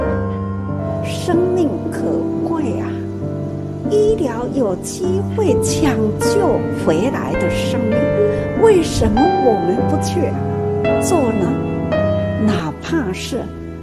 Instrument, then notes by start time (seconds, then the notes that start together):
grand piano
0.01 G2 A#4
0.69 D3
1.32 A#3 D4
1.95 G3
2.58 G2
3.22 D3
3.84 A#3 D4
4.47 G3
5.04 G2
5.67 D3
6.21 A#3 D4 A#4
6.81 G3
7.34 G2 C5
7.92 D3 D5
8.56 A#3 D4
9.17 G3 G5
9.77 G2
10.34 C#3
10.84 A#3 E5
10.88 C#4
11.41 E3
11.92 G2 D#5
12.48 C#3